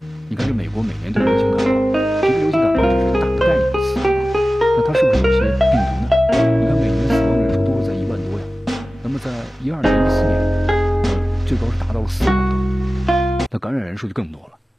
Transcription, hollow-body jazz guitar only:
Already playing: D#3 A#3 C#4 G4
1.16 G#3
1.20 C4
1.27 A#4
1.66 C4
1.94 D#4
2.23 G4
2.54 E4
2.75 C4 A#4
2.83 F4
3.15 G#4
3.41 C5
3.74 G#4
4.04 G4
4.34 G#4
4.61 A#4
4.95 C5
5.24 A#4
5.43 C#5
5.61 E5
5.77 G5
6.12 E5
6.29 A#3
6.34 C#4
6.39 E4
7.10 A#3 C#4 E4
9.84 C4 D#4 G#4
10.69 G#4
12.27 F#4
13.08 F4

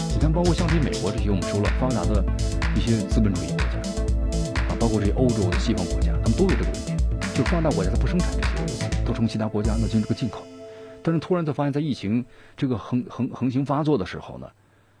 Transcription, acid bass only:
Already playing: E3
0.10 A2
0.21 A2
0.34 G3
0.45 G2
0.58 A2
0.70 A2
0.82 E3
0.94 C3
1.07 C3
1.18 A2
1.31 G3
1.42 A3
1.66 A1
1.79 E3
1.90 A2
2.03 A2
2.15 G3
2.28 A3
2.52 A1
2.63 E3
2.76 A2
2.87 A2
3.00 G3
3.11 A3
3.36 A1
3.49 E3
3.60 A2
3.73 A2
3.84 G3
3.97 A3
4.21 A1
4.32 E3
4.45 A2
4.57 A2
4.69 G3
4.81 A3
5.05 A1
5.18 E3
5.29 A2
5.42 A2
5.53 G3
5.66 A3
5.90 A1
6.02 E3
6.15 A2
6.26 A2
6.39 G3
6.50 A3
6.74 A1
6.87 E3
6.99 A2
7.11 A2
7.23 G3
7.36 A3
7.60 A1
7.71 E3
7.84 A2
7.95 A2
8.08 G3
8.19 A3
8.44 A1
8.57 E3
8.68 A2
8.81 A2
8.92 A2
9.65 A2

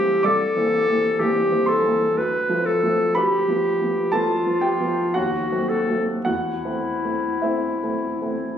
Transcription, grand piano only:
Already playing: E3 G3 C4 E5 F5 E6 F6
0.23 C2 D5 D6
0.56 E3 A#3 C4
0.88 E3 A#3 C4
1.19 E3 A#3 C4
1.51 E3 A#3 C4
1.66 C5 C6
1.84 E3 A#3 C4
2.17 D2
2.49 F3 A3 C4
2.83 F3 A3 C4
3.15 D2 B4 B5
3.48 F3 B3
3.81 F3 B3
4.12 F3 B3 A4 A5
4.46 F3 B3
4.61 G4 G5
4.80 F3 B3
5.14 D#2 F#4 F#5
5.51 F#3 A3 C4
5.88 F#3 A3 C4
6.25 E2 F#4 F#5
6.65 A3 C4
7.04 A3 C4
7.42 A3 C4 E4 E5
7.83 A3 C4
8.22 A3 C4

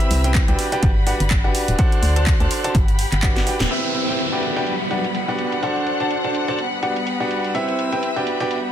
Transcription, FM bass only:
0.11 C2
0.48 C2
0.83 G1
1.20 G1
1.68 D1
2.03 D2
2.40 D2
2.75 G1
3.12 G1
3.60 D1

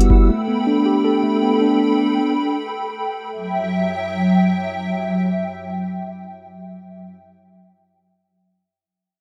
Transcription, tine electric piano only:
Already playing: G3 B3 E4 F#4 G4
0.10 E4
0.29 A3
0.48 B3
0.67 D4
0.86 G4
1.05 A4
1.23 A3
1.42 B3
1.61 D4

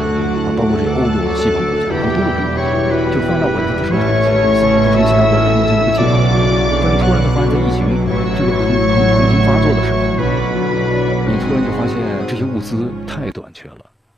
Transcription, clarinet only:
Already playing: F#4
0.87 A4
1.90 G4
2.57 C#5
2.91 B4
3.92 C#5
4.94 E5
5.98 D5
7.02 F#5
8.08 C#5
10.19 B4
11.27 F#4

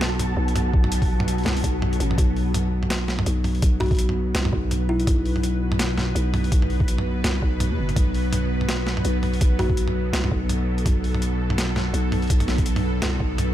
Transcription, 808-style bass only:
Already playing: B1
0.37 B1
0.74 B1
1.45 C2
1.64 B1
2.00 A1
2.18 B1
3.26 B1
3.62 B1
4.35 C2
4.53 B1
5.07 B1
6.15 B1
6.52 B1
7.24 C2
7.42 B1
7.71 E2
7.78 F#1
7.96 B1
9.05 B1
9.41 B1
10.13 C2
10.31 B1
10.86 B1
11.94 B1
12.30 B1
13.02 C2
13.20 B1

